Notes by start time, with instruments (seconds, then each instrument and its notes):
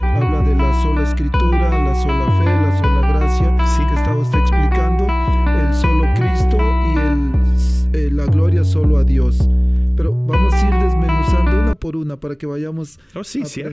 Already playing: 808-style bass B1
0.03 clean electric guitar G4
0.12 808-style bass B2
0.21 clean electric guitar F#4
0.26 808-style bass B1
0.40 808-style bass B1
0.59 clean electric guitar E4
0.97 clean electric guitar D4
1.34 808-style bass B1, clean electric guitar B4
1.52 clean electric guitar G4
1.72 clean electric guitar F#4
2.09 clean electric guitar E4
2.28 808-style bass F#2
2.46 clean electric guitar D4
2.84 808-style bass B1, clean electric guitar B4
3.03 clean electric guitar G4
3.21 clean electric guitar F#4
3.40 808-style bass B1
3.59 clean electric guitar E4
3.96 clean electric guitar D4
4.06 808-style bass B2
4.33 808-style bass B1, clean electric guitar B4
4.52 clean electric guitar G4
4.72 clean electric guitar F#4
5.09 clean electric guitar E4
5.28 808-style bass B1
5.46 clean electric guitar D4
5.84 808-style bass B1, clean electric guitar B4
6.03 clean electric guitar G4
6.12 808-style bass B2
6.21 clean electric guitar F#4
6.26 808-style bass B1
6.40 808-style bass B1
6.59 clean electric guitar E4
6.96 clean electric guitar D4
7.34 808-style bass B1
8.28 808-style bass F#2
8.84 808-style bass B1
9.40 808-style bass B1
10.06 808-style bass B2
10.33 808-style bass B1, clean electric guitar B4
10.52 clean electric guitar G4
10.72 clean electric guitar F#4
11.09 clean electric guitar E4
11.28 808-style bass B1
11.46 clean electric guitar D4